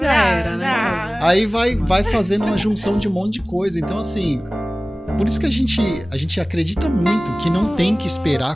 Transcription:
0.02 D2
0.44 A2
0.72 C4 F4 A#4 D#5 A5
0.87 A1
1.56 C#2
1.71 F1
2.13 A2
2.40 C4 F4 A#4 D#5 A5
2.55 A1
2.83 C4 F4 A#4 D#5 A5
2.97 A2
3.39 D2
3.82 A3 D4 G4 C5 F5
4.23 A1
4.51 A3 D4 G4 C5 F5
4.93 muted upright bass stroke
5.08 D2 A3 D4 G4 C5 F5
5.77 G3 C4 F4 A#4 D#5
5.92 F2
6.76 D2 D3 G3 C4 F4 A4
7.06 F4
7.61 F2 D4
7.76 B3
7.91 C4
8.33 A#3

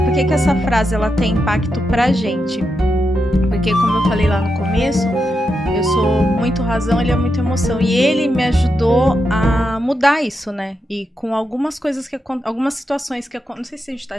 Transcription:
Already playing: D#2 F#3 F#4 F#5 G#5
0.10 F#5, high conga
0.28 C3 C4 C5 F#5, high conga
0.46 A#1, high conga
0.63 F3 F4 F5, high conga
0.82 high conga
0.99 D4 D5 D6, high conga
1.17 F3 F4 F5, high conga
1.35 F2 D4 D5 D6, high conga, low conga
1.54 high conga, low conga
1.71 F3 F4 F5, high conga
1.89 G#2 A#3 A#4 A#5, high conga
2.07 high conga
2.25 C3 C4 C5, high conga
2.44 high conga
2.60 D#3 D#4 D#5, high conga
2.79 C2 F#3 F#4 F#5, high conga
2.97 high conga
3.15 C3 C4 C5, high conga
3.33 A#1, high conga
3.51 F3 F4 F5, high conga
3.69 D6, high conga
3.86 D4 D5 C6 D6, high conga
4.05 F3 F4 F5 A#5, high conga
4.22 F2 D4 D5 D6, high conga, low conga
4.41 G5, high conga
4.58 F3 F4 F5 G5, high conga
4.76 G#2 A#3 A#4 F5 A#5, high conga
4.95 F5, high conga
5.12 C3 C4 C5 G#5, high conga
5.30 G#5, high conga
5.48 D#3 D#4 D#5 G#5, high conga
5.66 D#2 F#3 F#4 F#5 A#5, high conga
5.84 C6, high conga
6.02 C3 C4 C5 G#5, high conga
6.19 A#1, high conga
6.38 F3 F4 F5, high conga
6.56 high conga
6.74 D4 D5 D6, high conga
6.91 F3 F4 F5, high conga
7.09 F2 D4 D5 D6, high conga, low conga
7.27 high conga
7.44 F3 F4 F5, high conga
7.62 G#2 A#3 A#4 A#5, high conga
7.81 high conga
7.99 C3 C4 C5, high conga
8.17 high conga
8.35 D#3 D#4 D#5, high conga
8.52 D#2 F#3 F#4 F#5, high conga
8.70 high conga
8.89 C3 C4 C5, high conga
9.07 A#1, high conga
9.25 F3 F4 F5, high conga
9.42 A#1 A#3 F4 A#4 D5 F5 A#5, low conga

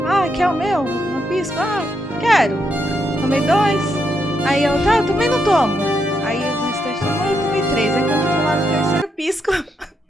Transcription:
Already playing: G#1 C3 C4 D#4 C5
0.22 C4 D#5
0.68 C5
0.83 F4 C5
1.16 D#4
1.48 A#4
1.79 G#4
2.08 G#1 F3 D4 F4 A#4
2.40 G4
2.70 F5
3.17 D5
3.30 F4 D5
3.64 G4
3.93 F4 D5
4.39 F5
4.56 F4
5.18 D5
5.78 G4 D5
6.11 F4
6.39 D4 D5
6.71 F4
7.00 G#1 G#2 F3 C4 G#4 F5
7.30 G4
7.61 F5
8.08 G#5
8.23 F4 F5
8.53 D#4
8.84 F4

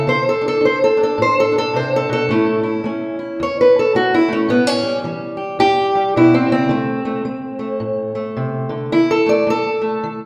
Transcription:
0.07 D3 C5
0.29 A4
0.41 D4
0.48 A4
0.61 D4
0.65 C5
0.84 A4
0.97 D4
1.03 A4
1.18 A2
1.22 C5
1.40 A4
1.52 D4
1.58 A4
1.73 C3 C5
1.96 A4
2.09 B2 A4
2.29 A2 A3 C#4 E4
2.63 E4
2.84 A3 C#4
3.19 E4
3.40 E2 C#5
3.61 B4
3.79 A4
3.95 A3 F#4
4.14 E4
4.28 A3
4.33 C#4
4.49 A2 B3
4.67 C#4
4.83 G3
5.04 E3 G3
5.37 G4
5.59 E2 G4
5.95 G3
6.16 B2 E4
6.34 C4
6.50 C#3 C4
6.69 D3 A3
7.05 A3
7.25 A3
7.59 A3
7.80 A2
8.15 A3
8.37 C3
8.69 D3
8.92 D#3 E4
9.11 A4
9.26 A3 D5
9.47 A3 A4
9.81 A3
10.03 D#3

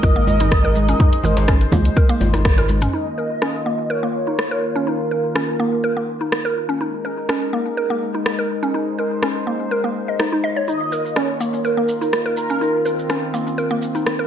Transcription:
Already playing: G#3 D#4 A#4 D#5
0.03 G#1 A#4, kick, djembe tone, djembe bass, maracas
0.16 A#3
0.27 high conga, djembe tone, maracas
0.40 D#4, closed hi-hat, low conga, maracas
0.51 kick, cross-stick, maracas
0.64 A#4, djembe tone
0.75 high conga, maracas
0.89 C#4, closed hi-hat, djembe tone, maracas
0.99 D#4 C5, kick, mid tom, maracas
1.13 closed hi-hat
1.24 G#1 A#4, high conga, low conga, maracas
1.37 closed hi-hat, djembe slap, maracas
1.48 C#4, kick, cross-stick, maracas
1.61 closed hi-hat
1.72 C#2 A#3, kick, high conga, djembe tone, low conga, djembe bass, maracas
1.85 closed hi-hat, maracas
1.96 A#4, kick, maracas
2.09 A#3, closed hi-hat
2.21 G#1, high conga, djembe tone, maracas
2.34 D#4, cross-stick, closed hi-hat, djembe tone, maracas
2.45 kick, cross-stick, maracas
2.58 A#4, closed hi-hat, djembe tone
2.68 djembe tone, high conga, maracas
2.81 C#4, closed hi-hat, mid tom, maracas
2.93 D#3 A#3 D#4 F4 D#5
3.18 A#4
3.42 C#4, cross-stick
3.66 A#3
3.90 A#4 C#5
4.03 A#3
4.27 D#4
4.39 cross-stick
4.51 A#4
4.75 C#4
4.87 D#4 A#4
5.11 A#4
5.35 C#4, cross-stick
5.59 A#3
5.84 A#4
5.97 A#3
6.21 D#4
6.32 cross-stick
6.45 A#4
6.69 C#4
6.81 G#3 D#4 A#4
7.05 A#4
7.29 C#4, cross-stick
7.53 A#3
7.77 A#4
7.90 A#3
8.14 D#4
8.26 cross-stick
8.39 A#4
8.63 C#4
8.74 D#4 C5
8.99 A#4
9.23 C#4, cross-stick
9.47 A#3
9.71 A#4
9.84 A#3
10.08 D#5
10.19 D#4, cross-stick
10.32 D#4
10.44 D#5
10.56 C#5
10.68 D#3 A#3 D#4 F4 D#5, maracas
10.92 A#4, maracas
11.05 maracas
11.16 C#4 C#5, cross-stick, maracas
11.40 A#3, maracas
11.53 maracas
11.64 A#4, maracas
11.77 A#3
11.89 maracas
12.01 D#4, maracas
12.13 cross-stick, maracas
12.26 A#4
12.37 A#4, maracas
12.49 C#4, maracas
12.61 C4 D#4, maracas
12.85 A#4, maracas
12.99 maracas
13.10 C#4, cross-stick, maracas
13.34 A#3, maracas
13.47 maracas
13.58 A#4, maracas
13.71 A#3
13.82 maracas
13.95 D#4, maracas
14.07 cross-stick, maracas
14.19 A#4

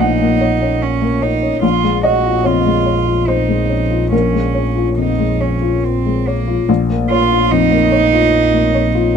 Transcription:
Already playing: A#1 A#3 C#4 C#5 G#5
0.00 A#2 D#4 F#5
0.21 A#3
0.41 C#5
0.61 C#4
0.82 C#4
1.02 A#3
1.22 D#4 C#5
1.42 C#4
1.62 A#1 F4
1.83 G#3
2.03 F#4 C#5 D#5
2.24 F4
2.44 F2 F4 C#5
2.66 G#3
2.86 C#5
3.06 F4
3.28 D#4 C5
3.48 G#3
3.68 C#4
3.90 F4
4.12 A#1 C#4 A#4
4.33 G#3
4.55 C#5
4.76 F4
4.97 F2 D#4
5.19 G#3
5.41 C#4 C#5
5.62 F4
5.84 C4
6.06 G#3
6.27 A#3 C#5
6.47 F4
6.69 A#1
6.90 A#3
7.10 F4 C#5
7.31 F4
7.51 F2 D#4
7.72 A#3
7.92 C#5
8.13 F4
8.54 A#3
8.75 C#5
8.95 F4

